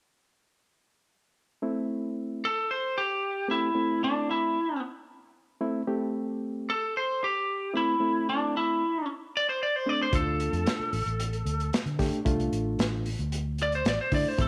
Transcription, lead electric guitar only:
2.45 2.69 A4 medium
2.71 2.95 C5 medium
2.98 3.48 G4 medium
3.51 4.01 E4 medium
4.04 4.29 D4 medium
4.31 4.81 E4 medium
6.70 6.94 A4 medium
6.97 7.21 C5 medium
7.24 7.74 G4 medium
7.77 8.27 E4 medium
8.29 8.54 D4 medium
8.57 9.07 E4 medium
9.37 9.48 D5 medium
9.49 9.61 C5 medium
9.63 9.76 D5 medium
9.76 9.89 C5 medium
9.89 10.01 D5 medium
10.02 10.14 C5 medium
10.15 11.70 A4 medium
13.63 13.74 D5 medium
13.75 13.87 C5 medium
13.88 14.00 D5 loud
14.01 14.13 C5 medium
14.14 14.28 D5 medium
14.28 14.40 C5 medium
14.41 14.48 A4 medium

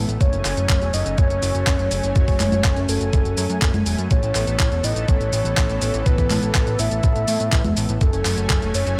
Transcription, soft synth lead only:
0.21 0.95 C#5 loud
0.94 1.20 D#5 loud
1.18 2.15 C#5 loud
2.16 2.90 C#5 loud
2.89 3.86 A4 medium
4.11 4.86 C#5 medium
4.84 5.10 D#5 loud
5.09 6.08 C#5 loud
6.06 6.81 B4 loud
6.79 7.77 E5 loud
8.02 8.76 A4 medium
8.75 8.99 C#5 loud

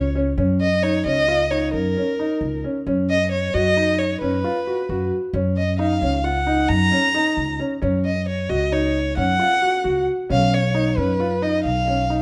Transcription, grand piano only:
0.15 0.27 C#4 medium
0.38 0.61 C#4 medium
0.83 0.95 D#4 medium
1.06 1.17 C#4 medium
1.28 1.40 F4 medium
1.51 1.74 D#4 medium
1.97 2.08 C#4 medium
2.19 2.43 D#4 medium
2.64 2.76 C#4 medium
2.87 3.10 C#4 medium
3.54 3.66 F#4 medium
3.77 4.00 D#4 medium
4.22 4.34 C#4 medium
4.44 4.56 F4 medium
4.67 4.79 F#4 medium
4.90 5.13 F#4 medium
5.34 5.57 C#4 medium
5.79 5.91 D#4 medium
6.02 6.13 C#4 medium
6.24 6.36 F4 medium
6.47 6.70 D#4 medium
6.92 7.03 C#4 medium
7.14 7.38 D#4 medium
7.59 7.71 C#4 medium
7.82 8.05 C#4 medium
8.49 8.61 F#4 medium
8.72 8.96 D#4 medium
9.17 9.29 C#4 medium
9.39 9.51 F4 medium
9.62 9.74 F#4 medium
9.84 10.08 F#4 medium
10.30 10.53 C#4 medium
10.74 10.86 D#4 medium
10.97 11.09 C#4 medium
11.20 11.32 F4 medium
11.42 11.66 D#4 medium
11.88 11.99 C#4 medium
12.10 12.22 D#4 medium

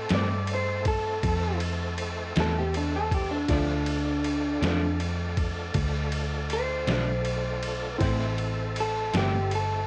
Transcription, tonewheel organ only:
0.00 3.45 A3 medium
0.00 3.45 C4 medium
0.00 3.45 E4 medium
0.00 3.45 A4 medium
3.50 7.97 A3 medium
3.50 7.97 D4 medium
3.50 7.97 F4 medium
3.50 7.97 A4 medium
8.00 9.86 A3 medium
8.00 9.86 C4 medium
8.00 9.86 E4 medium
8.00 9.86 A4 medium

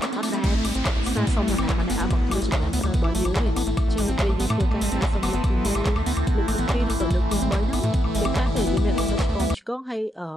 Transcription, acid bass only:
0.02 0.06 A3 medium
0.13 0.16 B3 medium
0.23 0.29 A3 medium
0.33 0.39 A3 medium
0.44 0.66 A3 medium
0.65 0.74 G3 loud
0.75 0.84 C4 medium
0.86 0.89 A3 medium
0.96 1.00 A3 medium
1.06 1.12 B3 loud
1.17 1.26 A3 loud
1.27 1.36 B3 medium
1.38 1.50 A3 loud
1.48 1.57 G3 loud
1.59 1.67 C4 medium
1.69 1.72 A3 medium
1.79 1.83 A3 medium
1.90 1.96 B3 loud
2.00 2.09 B3 medium
2.11 2.33 B3 medium
2.31 2.40 G3 loud
2.52 2.56 A3 medium
2.63 2.69 A3 medium
2.73 2.79 B3 loud
2.94 3.03 B3 medium
3.04 3.13 E4 medium
3.15 3.24 A3 medium
3.36 3.39 G3 medium
3.46 3.50 A3 loud
3.56 3.62 B3 loud
3.67 3.70 A3 medium
3.77 4.00 A3 medium
3.98 4.07 G3 loud
4.09 4.17 C4 medium
4.19 4.22 A3 medium
4.29 4.33 A3 medium
4.40 4.46 B3 loud
4.50 4.59 A3 loud
4.61 4.70 B3 medium
4.71 4.83 A3 loud
4.81 4.90 G3 loud
4.92 5.01 C4 medium
5.02 5.06 A3 medium
5.13 5.16 A3 medium
5.23 5.29 B3 loud
5.34 5.42 B3 medium
5.44 5.66 B3 medium
5.65 5.74 G3 loud
5.86 5.89 A3 medium
5.96 6.02 A3 medium
6.06 6.12 B3 loud
6.27 6.36 B3 medium
6.38 6.47 E4 medium
6.48 6.52 A3 medium
6.58 6.67 B3 medium
6.69 6.78 C4 medium
6.79 6.88 A3 loud
6.90 6.93 A3 medium
7.00 7.09 E4 loud
7.11 7.33 A3 medium
7.31 7.40 G3 loud
7.42 7.51 C4 medium
7.52 7.56 A3 medium
7.63 7.66 A3 medium
7.73 7.79 B3 loud
7.83 7.92 A3 loud
7.94 8.03 B3 medium
8.04 8.16 A3 loud
8.15 8.24 G3 loud
8.25 8.34 C4 medium
8.36 8.39 A3 medium
8.46 8.50 A3 medium
8.56 8.62 B3 loud
8.67 8.76 B3 medium
8.77 9.00 B3 medium
8.98 9.07 G3 loud
9.08 9.12 G3 medium
9.19 9.22 A3 medium
9.29 9.35 A3 medium
9.40 9.46 B3 loud

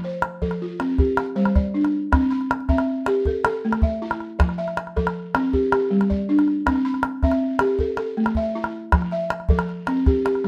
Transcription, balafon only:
0.00 0.24 F3 medium
0.04 0.61 C5 medium
0.42 0.80 F3 medium
0.42 0.99 A4 medium
0.62 1.18 F4 medium
0.80 0.99 C4 medium
0.99 1.56 G4 medium
1.18 1.74 F5 medium
1.36 1.74 G3 medium
1.36 1.93 C5 medium
1.55 2.12 D5 medium
1.74 2.12 D4 medium
2.12 2.50 C4 medium
2.31 2.87 B5 medium
2.69 3.07 C4 medium
2.69 3.26 E5 medium
3.07 3.26 G4 medium
3.27 3.44 A4 medium
3.45 4.01 A4 medium
3.65 4.02 A3 medium
3.83 4.39 E5 medium
4.02 4.39 E4 medium
4.39 4.77 F3 medium
4.58 5.15 E5 medium
4.96 5.34 F3 medium
4.96 5.53 A4 medium
5.35 5.53 C4 medium
5.53 5.71 G4 medium
5.72 6.28 G4 medium
5.91 6.28 G3 medium
6.10 6.66 D5 medium
6.29 6.66 D4 medium
6.66 7.04 C4 medium
6.85 7.42 B5 medium
7.23 7.61 C4 medium
7.23 7.80 E5 medium
7.60 7.79 G4 medium
7.80 7.97 A4 medium
7.98 8.55 A4 medium
8.17 8.55 A3 medium
8.37 8.93 E5 medium
8.55 8.93 E4 medium
8.92 9.30 F3 medium
9.12 9.68 E5 medium
9.49 9.87 F3 medium
9.49 10.06 A4 medium
9.88 10.06 C4 medium
10.07 10.24 G4 medium
10.25 10.48 G4 medium
10.44 10.48 G3 medium

